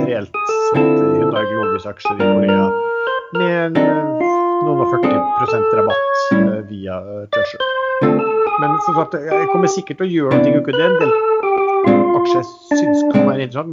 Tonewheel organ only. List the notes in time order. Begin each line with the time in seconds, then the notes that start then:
0.34 G#4
0.49 A4
0.77 A4
1.36 C5
1.63 A4
2.05 G#4
2.20 A#4
2.48 A#4
3.07 C5
3.35 A#4
3.77 D#4
4.20 F4
5.04 G#4
5.48 A4
5.90 C#5
7.33 D5
7.60 C5
8.03 A4
8.19 A4
8.47 G#4
9.31 G4
10.73 B4
11.01 A4
11.43 G4
11.58 G4
11.84 F4
12.71 D4